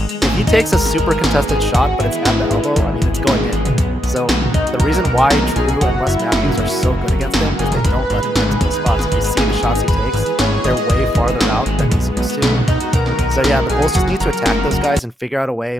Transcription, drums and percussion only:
0.09 closed hi-hat medium
0.22 snare loud
0.22 closed hi-hat loud
0.35 mid tom medium
0.47 kick loud
0.47 closed hi-hat medium
0.60 closed hi-hat medium
0.73 kick loud
0.73 closed hi-hat medium
0.86 snare soft
0.98 kick medium
0.98 closed hi-hat medium
1.11 closed hi-hat medium
1.24 snare loud
1.24 closed hi-hat medium
1.49 closed hi-hat medium
1.62 closed hi-hat medium
1.74 kick loud
1.74 closed hi-hat loud
2.00 closed hi-hat medium
2.13 closed hi-hat medium
2.25 snare loud
2.25 closed hi-hat loud
2.51 closed hi-hat medium
2.64 closed hi-hat medium
2.76 kick loud
2.76 closed hi-hat medium
3.02 kick loud
3.02 closed hi-hat medium
3.14 closed hi-hat medium
3.27 snare loud
3.27 closed hi-hat loud
3.53 closed hi-hat medium
3.65 closed hi-hat medium
3.65 mid tom medium
3.78 kick loud
3.78 closed hi-hat loud
4.04 closed hi-hat medium
4.16 closed hi-hat medium
4.29 snare loud
4.29 closed hi-hat medium
4.42 mid tom medium
4.54 kick loud
4.54 closed hi-hat medium
4.67 closed hi-hat medium
4.80 kick loud
4.80 closed hi-hat medium
4.92 snare soft
5.05 kick medium
5.05 closed hi-hat medium
5.18 closed hi-hat medium
5.30 snare loud
5.30 closed hi-hat loud
5.56 closed hi-hat medium
5.69 closed hi-hat medium
5.81 kick loud
5.81 closed hi-hat medium
6.07 closed hi-hat medium
6.19 closed hi-hat medium
6.32 snare loud
6.32 closed hi-hat medium
6.45 mid tom medium
6.57 closed hi-hat medium
6.70 closed hi-hat medium
6.83 kick loud
6.83 closed hi-hat medium
7.08 kick loud
7.08 closed hi-hat medium
7.21 closed hi-hat medium
7.34 snare loud
7.34 closed hi-hat medium
7.59 closed hi-hat medium
7.72 closed hi-hat medium
7.72 mid tom medium
7.85 kick loud
7.85 closed hi-hat medium
8.10 closed hi-hat medium
8.23 closed hi-hat medium
8.36 snare loud
8.36 closed hi-hat medium
8.48 mid tom medium
8.61 kick loud
8.61 closed hi-hat medium
8.74 closed hi-hat medium
8.86 kick loud
8.86 closed hi-hat medium
8.99 snare soft
9.12 kick medium
9.12 closed hi-hat medium
9.24 closed hi-hat medium
9.37 snare loud
9.37 closed hi-hat medium
9.63 closed hi-hat medium
9.75 closed hi-hat medium
9.88 kick loud
9.88 closed hi-hat medium
10.14 closed hi-hat medium
10.26 closed hi-hat medium
10.39 snare loud
10.39 closed hi-hat medium
10.64 closed hi-hat medium
10.77 closed hi-hat medium
10.90 kick loud
10.90 closed hi-hat medium
11.15 kick loud
11.15 closed hi-hat medium
11.28 closed hi-hat medium
11.41 snare loud
11.41 closed hi-hat medium
11.66 closed hi-hat medium
11.79 closed hi-hat medium
11.79 mid tom medium
11.91 kick loud
11.91 closed hi-hat medium
12.17 closed hi-hat medium
12.30 closed hi-hat medium
12.42 snare loud
12.42 closed hi-hat medium
12.55 mid tom medium
12.68 kick loud
12.68 closed hi-hat medium
12.80 closed hi-hat medium
12.93 kick loud
12.93 closed hi-hat medium
13.06 snare soft
13.19 kick medium
13.19 closed hi-hat medium
13.31 closed hi-hat medium
13.44 snare loud
13.44 closed hi-hat medium
13.70 closed hi-hat medium
13.82 closed hi-hat medium
13.95 kick loud
13.95 closed hi-hat loud
14.08 snare soft
14.20 closed hi-hat medium
14.33 closed hi-hat medium
14.46 snare loud
14.46 closed hi-hat medium
14.71 kick medium
14.71 closed hi-hat medium
14.84 closed hi-hat medium

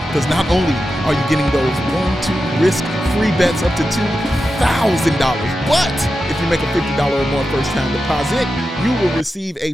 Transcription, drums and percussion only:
0.10 mid tom medium
0.19 floor tom medium
0.19 mid tom medium
0.30 snare medium
0.39 floor tom medium
0.49 kick medium
0.69 floor tom medium
0.98 floor tom medium
1.18 floor tom medium
1.48 kick loud
1.48 floor tom medium
1.67 mid tom medium
1.77 floor tom medium
1.77 mid tom medium
1.88 snare medium
1.97 floor tom medium
2.07 kick medium
2.27 floor tom medium
2.56 floor tom medium
2.76 floor tom medium
3.06 kick loud
3.06 floor tom medium
3.25 mid tom medium
3.35 floor tom medium
3.35 mid tom medium
3.46 snare medium
3.55 floor tom medium
3.65 kick loud
3.84 floor tom medium
4.14 floor tom medium
4.25 snare medium
4.34 floor tom medium
4.44 kick medium
4.44 mid tom medium
4.63 kick loud
4.63 floor tom medium
4.93 floor tom medium
4.93 mid tom medium
5.03 mid tom medium
5.12 floor tom medium

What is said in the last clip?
Because not only are you getting those one, two risk free bets up to $2,000, but if you make a $50 or more first time deposit, you will receive a